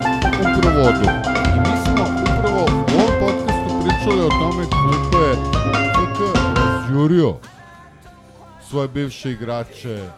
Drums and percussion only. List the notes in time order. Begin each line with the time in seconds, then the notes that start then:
0.02 closed hi-hat
0.13 closed hi-hat
0.22 kick, closed hi-hat
0.33 cross-stick
0.42 closed hi-hat
0.53 closed hi-hat
0.63 kick, cross-stick, closed hi-hat
0.84 closed hi-hat
0.95 closed hi-hat
1.04 kick, closed hi-hat
1.24 closed hi-hat
1.35 cross-stick, closed hi-hat
1.45 kick, closed hi-hat
1.65 cross-stick, closed hi-hat
1.76 closed hi-hat
1.85 kick, closed hi-hat
1.97 cross-stick
2.06 closed hi-hat
2.17 closed hi-hat
2.26 kick, cross-stick, closed hi-hat
2.47 closed hi-hat
2.58 closed hi-hat
2.67 kick, cross-stick, closed hi-hat
2.88 snare
2.98 snare
3.08 kick, closed hi-hat
3.28 cross-stick, closed hi-hat
3.39 closed hi-hat
3.48 kick, closed hi-hat
3.69 closed hi-hat
3.81 closed hi-hat
3.90 kick, closed hi-hat
4.11 cross-stick, closed hi-hat
4.22 closed hi-hat
4.31 kick, closed hi-hat
4.51 closed hi-hat
4.63 closed hi-hat
4.72 kick, closed hi-hat
4.92 cross-stick, closed hi-hat
5.03 closed hi-hat
5.12 kick, closed hi-hat
5.33 closed hi-hat
5.45 closed hi-hat
5.53 kick, closed hi-hat
5.73 cross-stick, closed hi-hat
5.84 closed hi-hat
5.94 kick, closed hi-hat
6.15 closed hi-hat
6.26 closed hi-hat
6.35 kick, snare
6.56 kick, crash